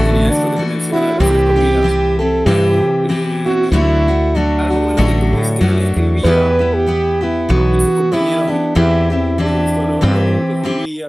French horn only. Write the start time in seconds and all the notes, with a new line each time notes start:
Already playing: A3
0.29 D4
0.92 E4
1.20 G4
2.19 A4
2.45 G4
3.46 F#4
3.73 E4
4.36 D4
6.24 B4
6.74 G4
7.23 E4
7.51 F#4
8.14 E4
8.50 D4
8.77 E4
9.13 E4
9.41 D4
10.04 C4